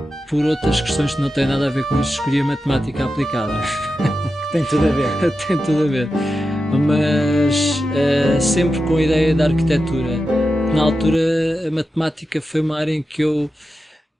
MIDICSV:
0, 0, Header, 1, 5, 480
1, 0, Start_track
1, 0, Key_signature, -2, "minor"
1, 0, Tempo, 516351
1, 1787, Time_signature, 4, 2, 24, 8
1, 3712, Tempo, 530035
1, 5650, Key_signature, 1, "major"
1, 7072, Tempo, 514580
1, 10289, End_track
2, 0, Start_track
2, 0, Title_t, "Bandoneon"
2, 0, Program_c, 0, 23
2, 103, Note_on_c, 0, 79, 70
2, 213, Note_off_c, 0, 79, 0
2, 358, Note_on_c, 0, 78, 77
2, 820, Note_on_c, 0, 75, 79
2, 847, Note_off_c, 0, 78, 0
2, 1507, Note_off_c, 0, 75, 0
2, 1546, Note_on_c, 0, 74, 83
2, 2028, Note_on_c, 0, 70, 65
2, 2038, Note_off_c, 0, 74, 0
2, 2473, Note_off_c, 0, 70, 0
2, 2751, Note_on_c, 0, 72, 79
2, 2974, Note_off_c, 0, 72, 0
2, 2987, Note_on_c, 0, 74, 79
2, 3212, Note_off_c, 0, 74, 0
2, 3228, Note_on_c, 0, 75, 96
2, 3680, Note_off_c, 0, 75, 0
2, 3700, Note_on_c, 0, 74, 82
2, 5364, Note_off_c, 0, 74, 0
2, 10289, End_track
3, 0, Start_track
3, 0, Title_t, "Nylon-string guitar"
3, 0, Program_c, 1, 24
3, 578, Note_on_c, 1, 51, 70
3, 584, Note_on_c, 1, 55, 74
3, 588, Note_on_c, 1, 58, 75
3, 592, Note_on_c, 1, 63, 81
3, 592, Note_on_c, 1, 67, 88
3, 666, Note_off_c, 1, 51, 0
3, 669, Note_off_c, 1, 55, 0
3, 671, Note_off_c, 1, 58, 0
3, 673, Note_off_c, 1, 63, 0
3, 673, Note_off_c, 1, 67, 0
3, 818, Note_on_c, 1, 55, 52
3, 820, Note_on_c, 1, 51, 52
3, 828, Note_on_c, 1, 58, 55
3, 828, Note_on_c, 1, 63, 55
3, 828, Note_on_c, 1, 67, 56
3, 977, Note_off_c, 1, 55, 0
3, 978, Note_off_c, 1, 51, 0
3, 982, Note_off_c, 1, 58, 0
3, 982, Note_off_c, 1, 63, 0
3, 982, Note_off_c, 1, 67, 0
3, 1307, Note_on_c, 1, 51, 51
3, 1310, Note_on_c, 1, 55, 54
3, 1312, Note_on_c, 1, 58, 58
3, 1315, Note_on_c, 1, 63, 61
3, 1315, Note_on_c, 1, 67, 70
3, 1463, Note_off_c, 1, 51, 0
3, 1465, Note_off_c, 1, 55, 0
3, 1466, Note_off_c, 1, 58, 0
3, 1467, Note_off_c, 1, 63, 0
3, 1468, Note_off_c, 1, 67, 0
3, 1773, Note_on_c, 1, 50, 79
3, 1782, Note_on_c, 1, 57, 78
3, 1783, Note_on_c, 1, 62, 78
3, 1790, Note_on_c, 1, 66, 83
3, 1861, Note_off_c, 1, 50, 0
3, 1866, Note_off_c, 1, 57, 0
3, 1866, Note_off_c, 1, 62, 0
3, 1870, Note_off_c, 1, 66, 0
3, 2495, Note_on_c, 1, 50, 72
3, 2500, Note_on_c, 1, 62, 85
3, 2502, Note_on_c, 1, 57, 86
3, 2504, Note_on_c, 1, 66, 80
3, 2583, Note_off_c, 1, 50, 0
3, 2585, Note_off_c, 1, 62, 0
3, 2586, Note_off_c, 1, 57, 0
3, 2587, Note_off_c, 1, 66, 0
3, 2731, Note_on_c, 1, 50, 53
3, 2731, Note_on_c, 1, 57, 55
3, 2733, Note_on_c, 1, 62, 58
3, 2741, Note_on_c, 1, 66, 57
3, 2895, Note_off_c, 1, 50, 0
3, 2895, Note_off_c, 1, 57, 0
3, 2896, Note_off_c, 1, 62, 0
3, 2900, Note_off_c, 1, 66, 0
3, 3224, Note_on_c, 1, 50, 54
3, 3227, Note_on_c, 1, 57, 54
3, 3230, Note_on_c, 1, 62, 60
3, 3234, Note_on_c, 1, 66, 63
3, 3382, Note_off_c, 1, 50, 0
3, 3384, Note_off_c, 1, 57, 0
3, 3385, Note_off_c, 1, 62, 0
3, 3387, Note_off_c, 1, 66, 0
3, 3706, Note_on_c, 1, 50, 68
3, 3708, Note_on_c, 1, 55, 79
3, 3710, Note_on_c, 1, 62, 76
3, 3713, Note_on_c, 1, 58, 77
3, 3714, Note_on_c, 1, 67, 74
3, 3791, Note_off_c, 1, 50, 0
3, 3792, Note_off_c, 1, 55, 0
3, 3794, Note_off_c, 1, 62, 0
3, 3795, Note_off_c, 1, 58, 0
3, 3795, Note_off_c, 1, 67, 0
3, 4410, Note_on_c, 1, 50, 66
3, 4412, Note_on_c, 1, 55, 63
3, 4413, Note_on_c, 1, 58, 75
3, 4418, Note_on_c, 1, 62, 78
3, 4422, Note_on_c, 1, 67, 71
3, 4502, Note_off_c, 1, 50, 0
3, 4503, Note_off_c, 1, 55, 0
3, 4504, Note_off_c, 1, 58, 0
3, 4506, Note_off_c, 1, 62, 0
3, 4508, Note_off_c, 1, 67, 0
3, 4654, Note_on_c, 1, 50, 50
3, 4659, Note_on_c, 1, 58, 50
3, 4661, Note_on_c, 1, 55, 52
3, 4665, Note_on_c, 1, 67, 51
3, 4666, Note_on_c, 1, 62, 57
3, 4820, Note_off_c, 1, 50, 0
3, 4822, Note_off_c, 1, 58, 0
3, 4823, Note_off_c, 1, 55, 0
3, 4825, Note_off_c, 1, 67, 0
3, 4826, Note_off_c, 1, 62, 0
3, 5146, Note_on_c, 1, 50, 52
3, 5151, Note_on_c, 1, 55, 51
3, 5151, Note_on_c, 1, 58, 57
3, 5155, Note_on_c, 1, 67, 57
3, 5159, Note_on_c, 1, 62, 53
3, 5313, Note_off_c, 1, 50, 0
3, 5316, Note_off_c, 1, 55, 0
3, 5316, Note_off_c, 1, 58, 0
3, 5318, Note_off_c, 1, 67, 0
3, 5320, Note_off_c, 1, 62, 0
3, 5630, Note_on_c, 1, 50, 70
3, 5642, Note_on_c, 1, 55, 72
3, 5654, Note_on_c, 1, 62, 76
3, 5661, Note_on_c, 1, 67, 85
3, 7537, Note_off_c, 1, 50, 0
3, 7548, Note_on_c, 1, 48, 76
3, 7550, Note_off_c, 1, 62, 0
3, 7562, Note_on_c, 1, 52, 82
3, 7566, Note_off_c, 1, 55, 0
3, 7569, Note_on_c, 1, 55, 83
3, 7578, Note_off_c, 1, 67, 0
3, 7579, Note_on_c, 1, 59, 83
3, 7581, Note_on_c, 1, 64, 84
3, 9450, Note_off_c, 1, 48, 0
3, 9461, Note_on_c, 1, 48, 81
3, 9465, Note_off_c, 1, 52, 0
3, 9469, Note_on_c, 1, 52, 83
3, 9474, Note_off_c, 1, 55, 0
3, 9479, Note_off_c, 1, 59, 0
3, 9481, Note_on_c, 1, 57, 82
3, 9482, Note_off_c, 1, 64, 0
3, 9482, Note_on_c, 1, 64, 82
3, 9488, Note_on_c, 1, 67, 92
3, 10289, Note_off_c, 1, 48, 0
3, 10289, Note_off_c, 1, 52, 0
3, 10289, Note_off_c, 1, 57, 0
3, 10289, Note_off_c, 1, 64, 0
3, 10289, Note_off_c, 1, 67, 0
3, 10289, End_track
4, 0, Start_track
4, 0, Title_t, "Cello"
4, 0, Program_c, 2, 42
4, 5168, Note_on_c, 2, 54, 78
4, 5420, Note_on_c, 2, 55, 82
4, 5433, Note_off_c, 2, 54, 0
4, 5657, Note_on_c, 2, 57, 88
4, 5671, Note_off_c, 2, 55, 0
4, 6621, Note_on_c, 2, 62, 98
4, 6634, Note_off_c, 2, 57, 0
4, 7087, Note_on_c, 2, 60, 96
4, 7101, Note_off_c, 2, 62, 0
4, 7326, Note_on_c, 2, 59, 97
4, 7340, Note_off_c, 2, 60, 0
4, 7573, Note_on_c, 2, 57, 87
4, 7587, Note_off_c, 2, 59, 0
4, 7814, Note_on_c, 2, 55, 89
4, 7828, Note_off_c, 2, 57, 0
4, 8056, Note_on_c, 2, 54, 88
4, 8070, Note_off_c, 2, 55, 0
4, 8300, Note_on_c, 2, 52, 88
4, 8314, Note_off_c, 2, 54, 0
4, 9009, Note_on_c, 2, 54, 85
4, 9023, Note_off_c, 2, 52, 0
4, 9269, Note_on_c, 2, 55, 96
4, 9283, Note_off_c, 2, 54, 0
4, 9478, Note_off_c, 2, 55, 0
4, 9484, Note_on_c, 2, 57, 97
4, 10289, Note_off_c, 2, 57, 0
4, 10289, End_track
5, 0, Start_track
5, 0, Title_t, "Double bass"
5, 0, Program_c, 3, 43
5, 586, Note_on_c, 3, 34, 86
5, 789, Note_off_c, 3, 34, 0
5, 825, Note_on_c, 3, 39, 57
5, 1027, Note_off_c, 3, 39, 0
5, 1302, Note_on_c, 3, 34, 51
5, 1508, Note_off_c, 3, 34, 0
5, 1780, Note_on_c, 3, 38, 78
5, 1983, Note_off_c, 3, 38, 0
5, 2496, Note_on_c, 3, 33, 88
5, 2703, Note_off_c, 3, 33, 0
5, 2750, Note_on_c, 3, 38, 54
5, 2951, Note_off_c, 3, 38, 0
5, 3228, Note_on_c, 3, 33, 54
5, 3431, Note_off_c, 3, 33, 0
5, 3473, Note_on_c, 3, 29, 49
5, 3711, Note_off_c, 3, 29, 0
5, 3717, Note_on_c, 3, 31, 73
5, 3916, Note_off_c, 3, 31, 0
5, 4427, Note_on_c, 3, 38, 86
5, 4631, Note_off_c, 3, 38, 0
5, 4665, Note_on_c, 3, 31, 46
5, 4873, Note_off_c, 3, 31, 0
5, 5642, Note_on_c, 3, 31, 68
5, 7457, Note_off_c, 3, 31, 0
5, 7561, Note_on_c, 3, 36, 66
5, 9384, Note_off_c, 3, 36, 0
5, 9477, Note_on_c, 3, 36, 73
5, 10289, Note_off_c, 3, 36, 0
5, 10289, End_track
0, 0, End_of_file